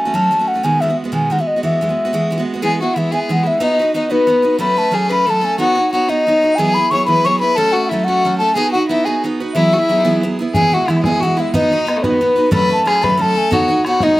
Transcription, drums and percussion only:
10.54 bodhran medium
10.88 bodhran medium
11.04 bodhran medium
11.22 bodhran soft
11.54 bodhran medium
11.88 bodhran medium
12.04 bodhran medium
12.21 bodhran soft
12.52 bodhran medium
12.87 bodhran medium
13.04 bodhran medium
13.22 bodhran soft
13.52 bodhran medium
13.85 bodhran medium
14.00 bodhran medium

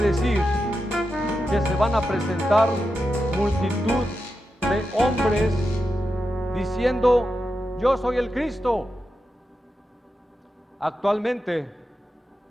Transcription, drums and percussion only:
0.16 high bongo medium
0.16 high conga soft
0.16 long guiro medium
0.16 maracas medium
0.35 high conga soft
0.35 high timbale medium
0.35 claves medium
0.35 maracas soft
0.54 high bongo soft
0.54 low bongo medium
0.54 high conga medium
0.54 short guiro medium
0.54 maracas soft
0.73 high bongo soft
0.73 high conga medium
0.73 high timbale medium
0.73 short guiro medium
0.73 maracas medium
0.91 high bongo medium
0.91 high conga soft
0.91 high timbale loud
0.91 long guiro medium
0.91 claves medium
0.91 maracas medium
1.09 high bongo soft
1.09 high conga soft
1.09 maracas soft
1.28 high bongo medium
1.28 high conga medium
1.28 high timbale medium
1.28 short guiro medium
1.28 maracas soft
1.47 high bongo soft
1.47 high conga soft
1.47 short guiro medium
1.47 maracas medium
1.65 high bongo medium
1.65 high conga soft
1.65 low conga medium
1.65 high timbale medium
1.65 long guiro medium
1.65 claves medium
1.65 maracas medium
1.84 high conga soft
1.84 maracas soft
2.02 high bongo soft
2.02 low bongo medium
2.02 high conga soft
2.02 high timbale medium
2.02 short guiro medium
2.02 claves medium
2.02 maracas soft
2.20 high bongo soft
2.20 high timbale medium
2.20 short guiro medium
2.20 maracas medium
2.39 high bongo medium
2.39 high conga soft
2.39 high timbale medium
2.39 long guiro medium
2.39 maracas medium
2.58 high bongo soft
2.58 high conga soft
2.58 high timbale medium
2.58 claves medium
2.58 maracas soft
2.76 high bongo medium
2.76 high conga medium
2.76 short guiro medium
2.76 maracas soft
2.95 high bongo soft
2.95 high conga soft
2.95 high timbale medium
2.95 short guiro medium
2.95 maracas medium
3.13 high bongo medium
3.13 high conga soft
3.13 long guiro medium
3.13 maracas medium
3.33 high conga soft
3.33 high timbale medium
3.33 claves medium
3.33 maracas soft
3.51 high bongo soft
3.51 low bongo medium
3.51 high conga medium
3.51 short guiro medium
3.51 maracas soft
3.70 high bongo soft
3.70 high conga medium
3.70 high timbale medium
3.70 short guiro medium
3.70 maracas medium
3.88 high bongo medium
3.88 high conga medium
3.88 high timbale loud
3.88 long guiro loud
3.88 claves medium
3.88 maracas loud
4.62 high bongo loud
4.62 high conga medium
4.62 high timbale loud
4.62 long guiro loud
4.62 claves loud
4.62 maracas loud
4.99 high bongo loud
4.99 high conga loud
4.99 high timbale medium
4.99 long guiro loud
4.99 claves medium
4.99 maracas medium
5.18 high bongo medium
5.18 high conga medium
5.18 high timbale medium
5.18 long guiro loud
5.18 claves medium
5.18 maracas medium
5.36 low bongo medium
5.36 low conga medium
5.36 low timbale loud
5.36 long guiro medium
5.36 claves medium
5.36 maracas loud

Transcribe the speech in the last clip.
decir que se van a presentar multitud de hombres diciendo, yo soy el Cristo. Actualmente,